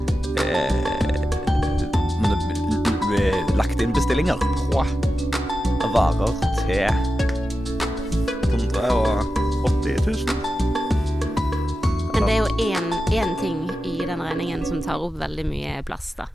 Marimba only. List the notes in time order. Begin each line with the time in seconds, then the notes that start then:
0.23 B3 D4 G4
0.70 B3 D4 G4
1.00 D4 E4 F#4
1.47 D4 E4 F#4
1.93 D4 E4 F#4
2.24 D4 E4 F#4
2.71 D4 E4 F#4
3.17 D4 E4 F#4
3.48 C#4 D4 B4
3.94 C#4 D4 B4
4.41 C#4 D4 B4
4.72 C#4 D4 B4
5.18 C#4 D4 B4
5.65 C#4 D4 B4
5.95 C#4 E4 A4
6.42 C#4 E4 A4
6.88 C#4 E4 A4
7.19 C#4 E4 A4
7.66 C#4 E4 A4
8.12 C#4 E4 A4
8.43 B3 D4 G4
8.89 B3 D4 G4
9.36 B3 D4 G4
9.67 B3 D4 G4
10.13 B3 D4 G4
10.59 B3 D4 G4
10.90 D4 E4 F#4
11.37 D4 E4 F#4
11.83 D4 E4 F#4
12.14 C#4 F#4 A4
12.61 C#4 F#4 A4
13.07 C#4 F#4 A4
13.38 C#4 D4 B4
13.84 C#4 D4 B4
14.30 C#4 D4 B4
14.61 C#4 D4 B4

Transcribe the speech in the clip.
eh, l- lagt inn bestillinger på varer til 180 000. Men det er jo én- ting i den regningen som tar opp veldig mye plass, da.